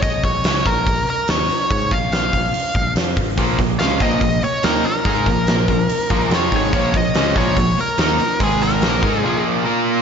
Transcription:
0.02 A#1 D#5, kick, open hi-hat
0.23 A#1 C#5, kick, open hi-hat
0.44 C#2, snare, open hi-hat
0.66 A#1 A#4, kick, open hi-hat
0.86 A#1, kick, open hi-hat
1.07 A#4, open hi-hat
1.28 D#2 C#5, snare, open hi-hat
1.49 muted picked electric bass stroke, open hi-hat
1.71 G#2 C#5, kick, open hi-hat
1.91 A#1 F5, kick, snare, open hi-hat
2.12 A#1 F5, snare, open hi-hat
2.33 A#1, kick, open hi-hat
2.54 open hi-hat
2.75 A#1, kick
2.96 F2, snare, open hi-hat
3.17 G#1, kick, open hi-hat
3.37 A#1 A#2 F3 A#3, kick, open hi-hat
3.58 A#1 A#2 F3, kick, snare, open hi-hat
3.79 C#2 C#3 G#3 C#4 F5, snare, open hi-hat
4.00 A#1 A#2 F3 A#3 D#5, kick, open hi-hat
4.21 A#1 A#2 F3, kick, open hi-hat
4.42 C#5, muted picked electric bass stroke, muted distorted electric guitar stroke, muted overdriven electric guitar stroke, open hi-hat
4.63 D#2 D#3 A#3 D#4 A#4, snare, open hi-hat
4.84 A#4, muted picked electric bass stroke, muted overdriven electric guitar stroke, muted distorted electric guitar stroke, open hi-hat
5.05 G#2 G#3 D#4 G#4, kick, open hi-hat
5.26 A#1 A#2 F3, kick, snare, open hi-hat
5.47 A#1 A#2 F3, snare, open hi-hat
5.68 A#1 A#2 F3, kick, open hi-hat
5.89 open hi-hat
6.10 A#1 A#2 F3 A#3, kick
6.31 F2 F3 C4 F4 C#5, snare, open hi-hat
6.52 G#1 G#2 D#3 G#3, kick, open hi-hat
6.56 C#5
6.73 A#1 A#2 F3 A#3, kick, open hi-hat
6.94 A#1 A#2 F3 D#5, kick, open hi-hat
7.14 C#2 C#3 G#3 C#4, snare, open hi-hat
7.34 A#1 A#2 F3 A#3 C#5, kick, open hi-hat
7.56 A#1 A#2 F3 C#5, kick, open hi-hat
7.77 A#4, muted overdriven electric guitar stroke, muted distorted electric guitar stroke, open hi-hat
7.98 D#2 D#3 A#3 D#4 A#4, snare, open hi-hat
8.19 muted distorted electric guitar stroke, muted overdriven electric guitar stroke, muted picked electric bass stroke, open hi-hat
8.40 G#1 G#2 D#3 G#3 G#4, kick, open hi-hat
8.61 A#4, snare, open hi-hat
8.82 A#1 A#2 F3 A#3, snare, open hi-hat
9.02 G#2 G#3 D#4 G#4, kick, open hi-hat
9.20 G#4
9.25 A#2 F3 A#3
9.66 A#3 F4 A#4

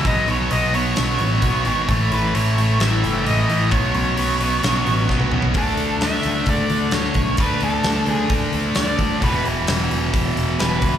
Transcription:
0.04 B1 B2 F#3 B3 D#5, kick, open hi-hat
0.28 B1 D#4 C#5, open hi-hat
0.50 B1 B2 F#3 B3 F#4 D#5, open hi-hat
0.73 B2 F#3 B3 C#5, open hi-hat
0.95 B1 B2 F#3 B3 D#4, snare, open hi-hat
1.19 A1 F#4 C#5, open hi-hat
1.42 B1 B2 F#3 B3, kick, open hi-hat
1.65 G#1 B2 F#3 B3 D#4, open hi-hat
1.88 A1 A2 E3 A3 C#5, kick, open hi-hat
2.12 A1 E4 B4, open hi-hat
2.34 A1 A2 E3 A3 A4 C#5, open hi-hat
2.57 A2 E3 A3, open hi-hat
2.79 A1 A2 E3 A3 E4 E5, snare, open hi-hat
3.03 F#1 A4, open hi-hat
3.25 A1 A2 E3 A3 D#5, open hi-hat
3.48 A1 A2 E3 A3 E4, open hi-hat
3.70 B1 B2 F#3 B3 C#5, kick, open hi-hat
3.94 B1 C#4, open hi-hat
4.16 B1 B2 F#3 B3 F#4, open hi-hat
4.39 B2 F#3 B3, open hi-hat
4.63 B1 B2 F#3 B3 C#4, snare, open hi-hat
4.86 A1 F#4, open hi-hat
5.09 B1 B2 F#3 B3, kick, snare
5.20 high tom
5.32 B1 B2 F#3 B3 C#4, mid tom
5.42 floor tom
5.54 D2 D3 A3 D4 A4, kick, open hi-hat
5.77 D2, open hi-hat
6.01 D2 E5, snare, open hi-hat
6.23 D2, open hi-hat
6.46 D2 D5, kick, open hi-hat
6.70 D2, open hi-hat
6.91 D2 C#5, snare, open hi-hat
7.05 snare
7.14 B1, kick, open hi-hat
7.37 D2 D3 A3 B4, kick, open hi-hat
7.42 D4
7.60 D2 A4, open hi-hat
7.84 D2, snare, open hi-hat
8.06 D2 G#4, open hi-hat
8.30 D2, kick, open hi-hat
8.53 D2, open hi-hat
8.75 D2 D5, snare, open hi-hat
8.99 D2, kick, open hi-hat
9.20 E1 E2 B2 E3 B4, kick, open hi-hat
9.45 E1, open hi-hat
9.67 E1, snare, open hi-hat
9.91 E1, open hi-hat
10.14 E1, kick, open hi-hat
10.37 E1, open hi-hat
10.60 E1 B4, snare, open hi-hat
10.82 C#2, kick, open hi-hat

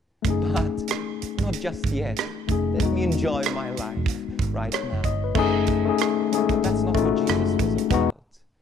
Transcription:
0.22 F#1 A3 C#4, kick, closed hi-hat
0.27 D#4 G#4
0.56 kick, closed hi-hat
0.78 muted fingered electric bass stroke
0.88 cross-stick, closed hi-hat
1.22 muted fingered electric bass stroke, closed hi-hat
1.39 G#1, kick, closed hi-hat
1.53 closed hi-hat
1.73 muted fingered electric bass stroke
1.84 G#1, kick, closed hi-hat
2.16 cross-stick, closed hi-hat
2.48 F1 A3 C#4 D#4 G#4, kick, closed hi-hat
2.77 E1 G#3 B3, kick, closed hi-hat
2.83 D#4 F#4
3.12 closed hi-hat
3.33 muted fingered electric bass stroke
3.43 cross-stick, closed hi-hat
3.77 muted fingered electric bass stroke, closed hi-hat
3.97 E1
4.06 kick, closed hi-hat
4.28 muted fingered electric bass stroke
4.39 G#1, kick, closed hi-hat
4.72 C#5, cross-stick, closed hi-hat
4.92 F#1
5.04 G1 D#5, kick, closed hi-hat
5.24 B4
5.35 F#1 A3 C#4 D#4, kick, crash
5.39 G#4
5.67 kick, closed hi-hat
5.85 A3 C#4 D#4 G#4
5.98 cross-stick, closed hi-hat
6.31 G#3 C#4 D#4 G#4, closed hi-hat
6.37 A3
6.49 kick, closed hi-hat
6.64 G#1, closed hi-hat
6.95 A1 A3 C#4 D#4 F4, kick, closed hi-hat
7.05 F#4
7.27 F#1, cross-stick, closed hi-hat
7.59 A1, kick, closed hi-hat
7.78 closed hi-hat
7.90 E1 G#3 B3 D#4 F#4, kick, closed hi-hat

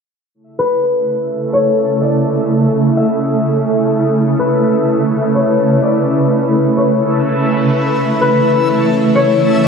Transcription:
0.35 C#3 A3 C#4 E4 A4 E5
0.59 B4
1.53 C#5
2.02 D5
2.97 E5
4.16 B4
4.39 B4
5.35 C#5
5.82 D5
6.77 C#5
7.97 C#3 E3 A3 C#4 E4 A4 E5
8.21 B4
9.15 C#5
9.64 D5

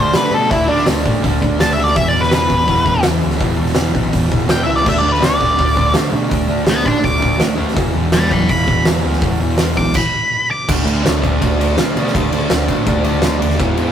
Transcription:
Already playing: D2 D3 A3 D4 D5
0.14 D3 A3 D4 B4, snare, open hi-hat
0.32 B2 D3 A3 D4 A4
0.48 D2 D3 A3 D4 E4, kick, open hi-hat
0.67 D2 D3 A3 D4
0.77 snare
0.86 D2 D3 A3 D4, snare, open hi-hat
1.04 A2 D3 A3 D4, kick
1.23 D2 D3 A3 D4, kick, open hi-hat
1.41 D2 D3 A3 D4, kick
1.59 D2 D3 A3 D4 A5, snare, open hi-hat
1.73 D3 E5
1.77 D2 A3 D4
1.84 D5, snare
1.95 E1 E2 B2 E3 E5, kick, open hi-hat
2.08 D5
2.14 E1 E2 B2 E3
2.21 B4, snare
2.32 E1 E2 B2 E3 B4, snare, open hi-hat
2.49 E2 B2 E3, kick
2.66 E1 E2 B2 E3, kick, open hi-hat
2.84 E2 B2 E3, kick
3.02 E2 B2 E3, snare, open hi-hat
3.07 E2
3.20 D2 E2 B2 E3
3.31 snare
3.37 E2 B2 E3, kick, open hi-hat
3.42 E1
3.57 E1 E2 B2 E3
3.67 snare
3.75 E1 E2 B2 E3, snare, open hi-hat
3.93 B1 E2 B2 E3, kick
4.12 E1 E2 B2 E3, kick, open hi-hat
4.29 E1 E2 B2 E3, kick
4.46 E1 E2 B2 E3, snare, open hi-hat
4.51 G5
4.63 E2 B2 E3 E5
4.68 C#2
4.76 D5, snare
4.83 D2 D3 A3 D4, kick, crash
4.89 E5
4.98 D3 A3 D4 D5
5.04 D2
5.12 B4, snare
5.19 D2 D3 A3 D4, snare, open hi-hat
5.24 D5
5.38 D3 A3 D4, kick
5.56 D2 D3 A3 D4, kick, open hi-hat
5.74 D3 A3 D4, kick
5.93 D3 A3 D4, snare, open hi-hat
6.11 B2 D3 A3 D4
6.29 D2 D3 A3 D4, kick, open hi-hat
6.47 D2 D3 A3 D4
6.64 D2 D3 A3 D4, snare, open hi-hat
6.69 F#5 B5
6.83 A2 D3 A3 D4 A5, kick
6.88 D6
6.99 D3 A3 D4, open hi-hat
7.04 D2 D6, kick
7.19 D3 A3 D4, kick
7.24 D2
7.38 D2 D3 A3 D4, snare, open hi-hat
7.56 D2 D3 A3 D4
7.68 snare
7.74 E1 E2 B2 E3, kick, open hi-hat
7.93 E1 E2 B2 E3
8.12 E1 E2 B2 E3 G5 B5, snare, open hi-hat
8.30 E2 B2 E3 B5 D6, kick
8.48 E1 E2 B2 E3 B5, kick, open hi-hat
8.66 E2 B2 E3, kick
8.84 E2 B2 E3, snare, open hi-hat
9.02 D2 E2 B2 E3
9.13 snare
9.21 E1 E2 B2 E3, kick, open hi-hat
9.39 E1 E2 B2 E3
9.57 E1 E2 B2 E3, snare, open hi-hat
9.76 B1 E2 B2 E3 D6, kick
9.94 B5, kick, crash
10.51 D6
10.69 D2 D3 A3 D4, kick, crash
10.85 D2 D3 A3 D4, ride
11.04 D2 D3 A3 D4, snare, ride
11.21 D3 A3 D4, kick, ride
11.41 D2 D3 A3 D4, kick, ride
11.60 D3 A3 D4, ride
11.76 D3 A3 D4, snare, ride
11.96 B2 D3 A3 D4, ride
12.07 snare
12.14 D2 D3 A3 D4, kick, ride
12.31 D2 D3 A3 D4, ride
12.50 D2 D3 A3 D4, snare, ride
12.60 snare
12.68 A2 D3 A3 D4, kick, ride
12.86 D2 D3 A3 D4, kick, ride
13.03 D2 D3 A3 D4, ride
13.21 D2 D3 A3 D4, snare, ride
13.38 D#2 D3 A3 D4
13.42 ride
13.50 snare
13.58 E1 E2 B2 E3, kick, ride
13.76 E1 E2 B2 E3, ride

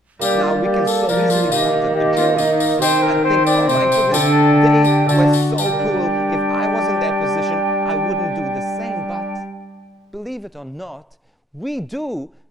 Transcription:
0.19 G3 A#3 D4 G4, tambourine
0.23 D5
0.44 F4
0.65 A#3 G4 D5
0.87 A4, tambourine
1.08 F3 A#3 A#4 D5, tambourine
1.30 F4, tambourine
1.50 D#3 A#3 D#4 G4 D#5, tambourine
1.95 A#3 G4 D#5
2.16 F4, tambourine
2.36 A#3 D#4 D#5, tambourine
2.60 tambourine
2.78 D#3 C4 G4 C5 G5, tambourine
3.03 A#4
3.24 C4 C5 G5
3.47 D5, tambourine
3.66 C3 C4 G4 C5 G5, tambourine
3.92 tambourine
4.09 A3 D4 G4 G5
4.13 D3 D4 A4, tambourine
4.84 G4, tambourine
5.05 D3 A3 D4 F#4 A4 A5, tambourine
5.33 tambourine
5.58 G2 G3 D4 G4 G5, tambourine
5.65 G3
5.73 A#3
5.79 D4
5.86 G4
5.93 D5

